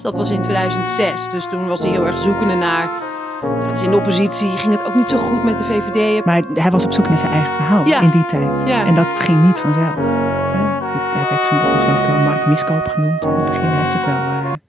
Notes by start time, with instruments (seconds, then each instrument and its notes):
0.12 tuba A#1, trombone F3, french horn C#4, trumpet F#4
1.38 trumpet F4
1.79 tuba F1, trombone D#3, french horn A3, trumpet F4, flugelhorn A4
2.21 flugelhorn A#4
2.61 flugelhorn A4
3.00 trumpet D#4, flugelhorn C5
3.42 tuba A#1, trombone C#3, french horn A#3, trumpet C#4, flugelhorn C#5
3.86 flugelhorn D#5
4.24 trumpet F4, flugelhorn C#5
5.08 tuba F1, trombone C#3, french horn A#3, flugelhorn A#4
5.51 flugelhorn C5
5.92 flugelhorn C#5
6.32 flugelhorn C5
6.72 tuba F#1, trombone C#3, french horn A#3, trumpet F#4, flugelhorn A#4
7.94 trumpet F4
8.34 tuba C#2, trombone C#3, french horn B3, trumpet F4, flugelhorn G#4
8.75 flugelhorn A#4
9.15 flugelhorn G#4
9.56 trumpet D#4, flugelhorn B4
9.97 tuba F#1, trombone C#3, french horn A#3, trumpet C#4, flugelhorn A#4
10.39 flugelhorn C#5
10.81 trumpet F#4, flugelhorn A#4
11.23 flugelhorn D#5
11.62 tuba C#2, trombone C#3, french horn A#3
13.21 tuba F#1, trombone D#3, french horn C#4, trumpet F#4, flugelhorn C#5
13.62 flugelhorn C5
14.04 flugelhorn A#4
14.42 trumpet F4, flugelhorn C#5